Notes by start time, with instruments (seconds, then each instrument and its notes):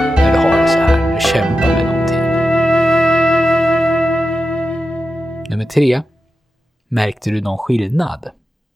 Already playing: nylon-string guitar D3 C4, pan flute A4, quena F#5
0.00 charango F#4 D5 F#5
0.16 nylon-string guitar E3, charango E4 G4 B4 E5 G5, pan flute E4, quena E5, bombo low
0.52 charango E4 B4 E5 G5, nylon-string guitar G4, bombo rim
0.69 charango E4 B4 G5
0.87 charango E4 G4 B4 E5 G5, nylon-string guitar B4, bombo low
1.24 charango E4 B4 E5 G5, nylon-string guitar G4, bombo rim
1.42 nylon-string guitar E2, charango E4 B4 G5
1.50 nylon-string guitar B2
1.58 nylon-string guitar G3, charango G4 E5
1.63 nylon-string guitar B3, pan flute E4, charango E4 B4, quena F#5, bombo low
1.67 quena E5, charango G5
1.73 nylon-string guitar E4
1.81 nylon-string guitar B4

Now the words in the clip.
när du har det så här, när du kämpar med någonting. Nummer tre. Märkte du någon skillnad?